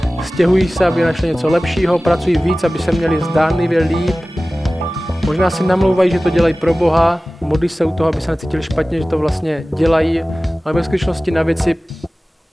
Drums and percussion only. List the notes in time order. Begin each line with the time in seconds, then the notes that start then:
0.03 kick, closed hi-hat
0.18 muted conga
0.32 open hi-hat, high conga
0.61 kick, snare, closed hi-hat, high conga
0.77 muted conga
0.90 open hi-hat
1.05 low conga
1.19 kick, closed hi-hat, muted conga
1.34 muted conga
1.49 open hi-hat, high conga
1.63 high conga
1.76 kick, snare, closed hi-hat, muted conga, high conga
1.92 muted conga
2.05 open hi-hat, high conga, low conga
2.35 kick, closed hi-hat
2.50 muted conga
2.64 open hi-hat, high conga
2.92 kick, snare, closed hi-hat, high conga
3.08 muted conga
3.21 open hi-hat
3.35 low conga
3.50 kick, closed hi-hat
3.80 open hi-hat, high conga
3.94 high conga
4.07 kick, snare, closed hi-hat, high conga
4.37 open hi-hat, high conga, low conga
4.65 kick, closed hi-hat, low conga
4.81 muted conga
4.94 open hi-hat, high conga
5.23 kick, snare, closed hi-hat, muted conga, high conga
5.39 muted conga
5.52 open hi-hat
5.67 low conga
5.81 kick, closed hi-hat, muted conga
5.97 muted conga
6.10 open hi-hat, high conga
6.38 kick, snare, closed hi-hat, muted conga, high conga
6.67 open hi-hat, high conga, low conga
6.96 kick, crash, muted conga
7.26 high conga
7.54 kick, closed hi-hat, high conga
7.98 low conga
8.13 kick, closed hi-hat
8.42 high conga
8.57 high conga
8.69 kick, closed hi-hat, muted conga, high conga
8.85 muted conga
8.98 high conga, low conga
9.28 kick, closed hi-hat
9.58 high conga
9.86 kick, closed hi-hat, high conga
10.29 low conga
10.44 kick, closed hi-hat, muted conga
10.73 high conga
10.88 high conga
11.01 kick, closed hi-hat, high conga
11.17 muted conga
11.31 high conga, low conga
11.60 kick, closed hi-hat
11.89 open hi-hat, high conga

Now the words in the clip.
stěhují se, aby našli něco lepšího, pracují víc, aby se měli zdánlivě líp. Možná si namlouvají, že to dělají pro Boha, modlí se u toho, aby se necítili špatně, že to vlastně dělají, ale ve skutečnosti na věci,